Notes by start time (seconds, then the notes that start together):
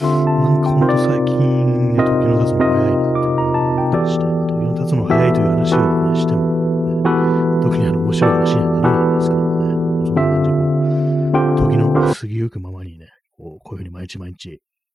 Already playing: D3 C4 F4 G4 E5
0.04 C6
0.27 A5
0.66 G5
0.81 C3 C4 D#4 F4 A#4 C5
0.89 D5
1.98 C3 C4 D#4 F4 A#4 D#5
2.60 C3 C4 D#4 F4 A#4 D#5
3.15 D6
3.38 A#5
3.54 A5
3.78 G5
3.93 E3 B3 F#4 G4 A4 D5
5.09 E3 B3 F#4 G4 A4 E5
5.71 E3 B3 F#4 G4 A4 B4
7.05 E3 B3 F#4 G4 A4 B4
8.21 E3 B3 F#4 G4 A4 D5
8.83 E3 B3 F#4 G4 A4 B4
10.16 D3 C4 F4 G4 E5
11.33 D3 C4 F4 G4 G5
11.95 D3 C4 F4 G4 A#4
12.03 B4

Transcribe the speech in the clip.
なんかほんと最近ね、時の経つのが早いなっていうことはまあ思ったりして、まあ、時の経つのが早いという話をね、しても、ね、特にあの面白い話にはならないんですけどもね、まあ、そんな感じでこう、時の過ぎゆくままにね、こうこういうふうに毎日毎日